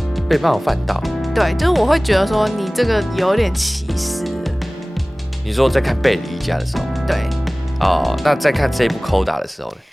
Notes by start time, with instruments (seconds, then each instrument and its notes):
Already playing: upright bass C2, grand piano F3 A3 C4 D4 F4
0.16 upright bass D2, kick, closed hi-hat
0.33 snare, closed hi-hat
0.54 closed hi-hat
0.69 upright bass B1, closed hi-hat
0.89 closed hi-hat
1.02 upright bass C2, grand piano E3 G3 B3 C4 E4, closed hi-hat
1.24 closed hi-hat
1.40 closed hi-hat
1.60 kick, closed hi-hat
1.76 snare, closed hi-hat
1.96 closed hi-hat
2.10 grand piano E3 G3 B3 C4 E4, kick, closed hi-hat
2.31 upright bass C2, closed hi-hat
2.47 closed hi-hat
2.67 closed hi-hat
2.81 upright bass A1, grand piano E3 G3 B3 C4 E4, kick, closed hi-hat
3.02 closed hi-hat
3.18 snare, closed hi-hat
3.37 kick, closed hi-hat
3.54 upright bass C#2, closed hi-hat
3.75 closed hi-hat
3.88 upright bass D2, grand piano F3 A3 C4 D4 F4, kick, closed hi-hat
4.10 closed hi-hat
4.26 closed hi-hat
4.46 upright bass C2, kick, closed hi-hat
4.62 snare, closed hi-hat
4.82 closed hi-hat
4.97 upright bass C2, kick, closed hi-hat
5.19 closed hi-hat
5.33 closed hi-hat
5.66 grand piano F3 A3 C4 D4 F4, kick, closed hi-hat
5.87 upright bass D2, kick, closed hi-hat
6.04 snare, closed hi-hat
6.25 closed hi-hat
6.40 upright bass B1, closed hi-hat
6.60 closed hi-hat
6.73 upright bass C2, grand piano E3 G3 B3 C4 E4, closed hi-hat
6.96 closed hi-hat
7.12 closed hi-hat
7.31 closed hi-hat
7.47 snare, closed hi-hat
7.68 closed hi-hat
7.81 grand piano E3 G3 B3 C4 E4, kick, closed hi-hat
8.03 upright bass C2, closed hi-hat
8.18 closed hi-hat
8.53 upright bass A1, grand piano E3 G3 B3 C4 E4, kick, closed hi-hat
8.73 closed hi-hat
8.90 snare, closed hi-hat
9.08 kick, closed hi-hat